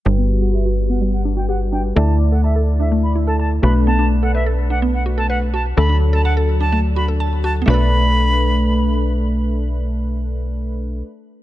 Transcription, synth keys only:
\new Staff \with { instrumentName = "Synth keys" } { \time 4/4 \key b \minor \tempo 4 = 126 <g fis' b'>1 | <a e' d''>2.~ <a e' d''>8 <a d' b'>8~ | <a d' b'>2.~ <a d' b'>8 r8 | <fis d' a'>1 |
<a d' b'>1~ | <a d' b'>1 | }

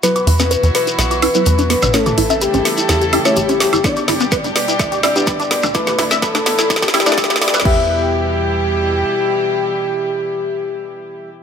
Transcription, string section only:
\new Staff \with { instrumentName = "String section" } { \clef bass \time 4/4 \key e \dorian \tempo 4 = 126 << { <b, fis e' fis'>1 | <cis a e' a'>1 | <b, g d' g'>1 | <a, e d' e'>1 |
<b, e g e' g'>1~ | <b, e g e' g'>1 | } \\ { e1~ | e1 | d1~ | d1 |
r1 | r1 | } >> }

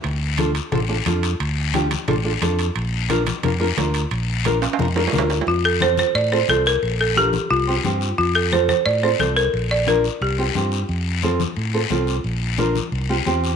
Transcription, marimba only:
\new Staff \with { instrumentName = "Marimba" } { \time 4/4 \key f \major \tempo 4 = 177 r1 | r1 | r1 | r1 |
f'8 a'8 c''8 c''8 d''8 c''8 a'8 bes'8~ | bes'8 a'8 g'4 f'4. r8 | f'8 a'8 c''8 c''8 d''8 c''8 a'8 bes'8~ | bes'8 d''8 bes'4 g'4. r8 |
r1 | r1 | }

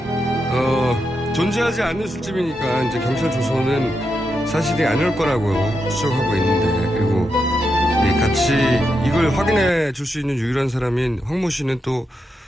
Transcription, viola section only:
\new Staff \with { instrumentName = "Viola section" } { \clef bass \time 4/4 \key a \minor \tempo 4 = 99 << { b8 gis8 b8 gis8 b8 gis8 b8 gis8 | c'2 d'2~ | d'2 c'2 | b2 c'4 d'4 | } \\ { gis8 e8 gis8 e8 gis8 e8 gis8 e8 | e2 d2 | e1 | f2 a4 gis4 | } >> }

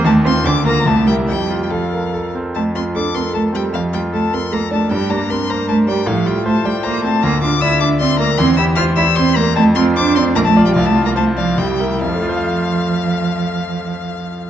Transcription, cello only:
\new Staff \with { instrumentName = "Cello" } { \time 3/4 \key f \major \tempo 4 = 151 a8 c'8 d'8 bes8 a8 g8 | g4 f4. r8 | a8 c'8 d'8 c'8 a8 g8 | f8 g8 a8 c'8 bes8 a8 |
g8 bes8 c'8 bes8 a8 g8 | f8 g8 a8 g8 bes8 a8 | bes8 d'8 e'8 d'8 c'8 bes8 | c'8 e'8 f'8 e'8 c'8 bes8 |
a8 c'8 d'8 c'8 bes16 a8 g16 | f16 a8 bes16 a8 f8 g4 | f2.~ | f2. | }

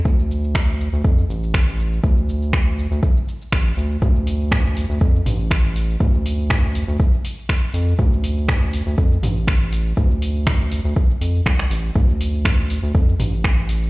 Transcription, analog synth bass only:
\new Staff \with { instrumentName = "Analog synth bass" } { \clef bass \time 4/4 \key d \minor \tempo 4 = 121 d,4.~ d,16 d,16 f,8 a,,4. | d,4.~ d,16 d,16 r4 a,,8 d,8 | d,4.~ d,16 d,16 f,8 a,,4. | d,4.~ d,16 d,16 r4. f,8 |
d,4.~ d,16 d,16 f,8 a,,4. | d,4.~ d,16 d,16 r8 f,8 c,8 a,,8 | d,4.~ d,16 d,16 f,8 a,,4. | }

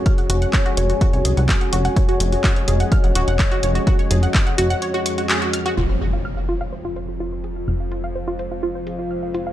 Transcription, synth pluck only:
\new Staff \with { instrumentName = "Synth pluck" } { \time 4/4 \key f \phrygian \tempo 4 = 126 f'''16 ges''16 ges'16 ges''16 des''16 ges'16 des''16 ges'16 ges'16 des''16 aes'16 ges''16 f'''16 ges''16 ges'16 ges''16 | des''16 ges'16 des''16 ges'16 ges'16 des''16 aes'16 ges''16 f'''16 ges''16 ges'16 ges''16 des''16 ges'16 des''16 ges'16 | ges'16 des''16 aes'16 ges''16 f'''16 ges''16 ges'16 ges''16 des''16 ges'16 des'''16 ges'16 aes'16 ges'16 f'''16 ges'16 | f'16 c''16 aes'16 f''16 f'''16 f''16 f'16 f''16 c''16 f'16 c''16 f'16 f'16 c''16 aes'16 f''16 |
f'''16 f''16 f'16 f''16 c''16 f'16 c''16 f'16 f'16 c''16 aes'16 f''16 f'''16 f''16 f'16 f''16 | }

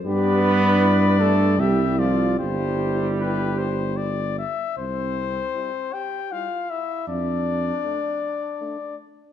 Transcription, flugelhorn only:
\new Staff \with { instrumentName = "Flugelhorn" } { \time 3/4 \key c \major \tempo 4 = 78 b'4. a'8 g'8 f'8 | g'2~ g'8 r8 | c'4. g'8 f'8 e'8 | d'2~ d'8 r8 | }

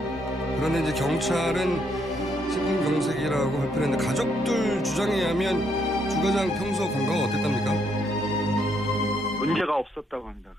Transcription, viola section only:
\new Staff \with { instrumentName = "Viola section" } { \time 3/4 \key c \minor \tempo 4 = 56 <g c'>2 <g d'>4 | <g bes>2 <g bes>4 | \key aes \lydian <aes c'>2. | }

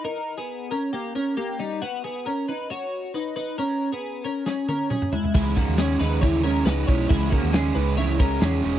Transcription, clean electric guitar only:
\new Staff \with { instrumentName = "Clean electric guitar" } { \time 4/4 \key cis \dorian \tempo 4 = 136 <dis' ais'>8. <b gis'>8. <cis' ais'>8 <ais g'>8 <cis' ais'>8 <ais g'>8 <g dis'>8 | <b fis'>8 <b gis'>8 <cis' ais'>8 <dis' b'>8 <fis' cis''>4 <dis' b'>8 <dis' b'>8 | <cis' ais'>8. <b gis'>8. <cis' ais'>8 <cis' gis'>8 <cis' ais'>8 <cis' gis'>8 <gis e'>8 | <gis e'>8 <ais fis'>8 <cis' gis'>8 <dis' b'>8 <e' cis''>8 <cis' ais'>8 <dis' b'>8 <e' cis''>8 |
<gis e'>8 <ais fis'>8 <cis' gis'>8 <dis' b'>8 <e' cis''>8 <cis' ais'>8 <cis' gis'>4 | }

